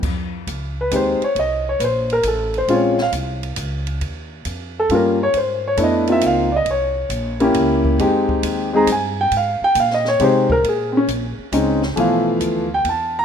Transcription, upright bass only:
0.02 F2
0.47 C#2
0.92 D#2
1.21 muted upright bass stroke
1.35 C2
1.79 A#1
2.23 A1
2.68 A#1
3.12 C2
3.57 C#2
4.01 D#2
4.45 F2
4.89 G2
5.33 G#2
5.77 F2
6.21 C#2
6.65 C2
7.09 A#1
7.54 C#2
7.99 F2
8.43 D#2
8.87 G2
9.31 G#2
9.61 muted upright bass stroke
9.75 A#2
10.20 C3
10.64 A#2
11.07 A#1
11.38 muted upright bass stroke
11.52 C#2
11.96 B1
12.40 D2
12.85 E2

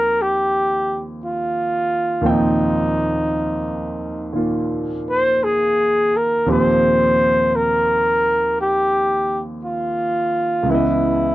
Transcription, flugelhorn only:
Already playing: A#4
0.22 G4
1.25 F4
2.30 D#4
5.10 C5
5.44 G#4
6.17 A#4
6.51 C5
7.56 A#4
8.61 G4
9.65 F4
10.70 E4

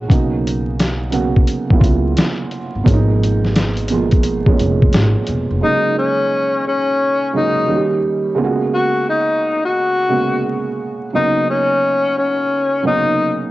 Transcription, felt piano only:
Already playing: C#3 G#3 A#3 B3 C#4 F#4
0.08 C#3 F#3 A#3 B3 D#4
1.11 C#3 F#3 A#3 B3 F#4
1.70 C#3 F#3 A#3 B3 E4
1.80 F4
2.84 B2 F3 G#3 A#3 C#4
2.93 D#4
3.90 B2 F3 G#3 A#3 F4
4.46 A#2 F3 G#3 A#3 C#4
4.52 B2
5.61 C#3 F#3 G#3 A#3 D#4
7.33 C#3 F#3 G#3 A#3 D#4
7.67 D#3 G3 A#3 C#4 F#4
7.76 G4
8.35 C#3 G#3 A#3 B3 F4
8.44 F#4
10.09 C#3 G#3 A#3 B3 F#4
11.13 C#3 F#3 A#3 B3 D#4
12.83 C#3 F#3 A#3 B3 D#4

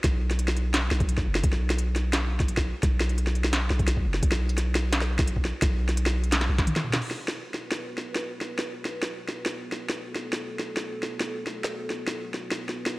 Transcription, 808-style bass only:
0.04 B1
0.91 B1
1.26 F#1
1.44 B1
2.83 B1
3.71 B1
4.05 F#1
4.23 B1
5.62 B1
6.49 B1

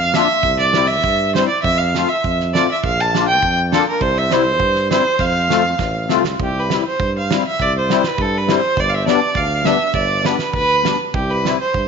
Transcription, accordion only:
0.14 A#3 D4 F4
0.73 G3 C4 E4
1.35 G3 C4 E4
1.95 A3 C4 F4
2.54 A3 C4 F4
3.13 A#3 D4 F4
3.72 A#3 D4 F4
4.30 G3 C4 E4
4.89 G3 C4 E4
5.49 A3 C4 F4
6.09 A3 C4 F4
6.69 G3 C4 E4
7.30 G3 C4 E4
7.89 G3 C4 E4
8.47 G3 C4 E4
9.06 G3 B3 D4
9.63 G3 B3 D4
10.23 G3 B3 D4
10.82 G3 B3 D4
11.43 G3 C4 E4

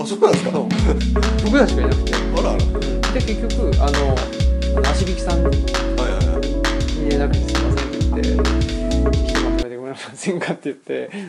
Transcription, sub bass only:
0.79 B1
1.47 F#1
1.70 B1
1.92 F#1
3.27 F#1
3.50 A1
3.72 B1
4.40 B1
5.08 F#1
5.30 B1
5.53 F#1
6.88 F#1
7.11 A1
7.33 B1
8.01 B1
8.68 F#1
8.92 B1
9.14 F#1

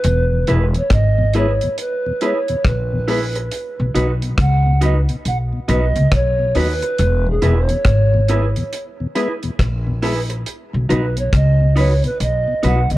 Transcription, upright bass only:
0.04 E1
0.48 E1
0.91 G#1
2.65 A#1
3.80 B1
3.95 B1
4.39 C#2
5.26 B1
5.69 B1
5.96 C#2
6.12 B1
6.55 D#2
6.99 E1
7.42 E1
7.85 G#1
9.59 A#1
10.74 B1
10.90 B1
11.33 C#2
12.20 B1
12.64 B1
12.91 C#2

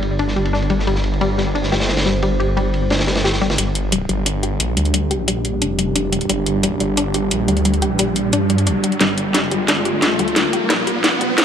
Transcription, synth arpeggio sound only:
0.19 D4
0.36 G3
0.53 D4
0.70 G3
0.87 G3
1.21 G3
1.38 G3
1.55 D4
1.72 G4
2.06 G3
2.23 G3
2.40 G4
2.57 G3
2.91 D4
3.08 G3
3.24 G4
3.41 G3
3.58 G3
3.92 G3
4.09 G3
4.26 D4
4.43 G4
4.77 G3
4.94 G3
5.11 G4
5.28 G3
5.62 D4
5.79 G3
5.96 D4
6.13 G3
6.29 G3
6.63 G3
6.80 G3
6.97 D4
7.14 G4
7.48 G3
7.65 G3
7.82 G4
7.99 G3
8.33 D4
8.50 G3
8.67 D4
8.84 G3
9.01 G3
9.34 G3
9.52 G3
9.68 D4
9.85 G4
10.19 G3
10.36 G3
10.53 G4
10.70 G3
10.87 G3
11.04 D4
11.21 G3
11.38 D4

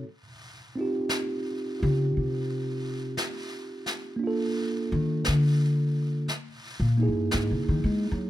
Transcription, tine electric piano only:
0.76 C4 D#4 F4
0.81 G4
1.80 F4 G4
4.16 A#3 D4
4.24 F4 A4
6.98 A#3 D#4 E4
7.03 G#4

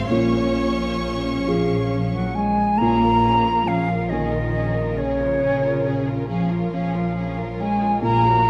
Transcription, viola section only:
Already playing: C4
0.10 C#4
2.81 C#4
3.03 F4
3.25 C#4
3.47 F4
3.68 C#4
3.89 F4
4.10 C#4
4.32 F4
4.55 C#4
4.77 F4
4.98 C#4
5.20 F4
5.42 C#4
5.64 F4
5.86 C#4
6.08 F4
6.29 C#4
6.51 F4
6.73 C#4
6.95 F4
7.16 C#4
7.39 F4
7.60 C#4
7.82 F4
8.04 A#4
8.25 F#4

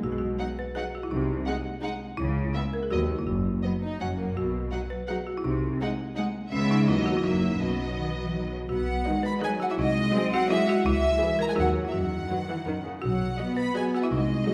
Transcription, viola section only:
0.40 F#3
0.77 F#3
1.48 G#3
1.83 G#3
2.55 G#3
2.91 F#3
3.64 F#3
4.00 F#3
4.72 F#3
5.09 F#3
5.81 G#3
6.17 G#3
6.53 G#3
6.89 F#3
7.25 F#3
7.62 F#3
9.07 D#3 D#4
9.42 D#3 D#4
10.14 F#3 G#4
10.51 F#3 G#4
11.21 E3 G#4
11.58 D#3 F#4
12.30 F#3
12.49 E3
12.67 D#3
12.85 C#3
13.39 F#3 F#4
13.76 F#3 F#4
14.48 G#3 F#4

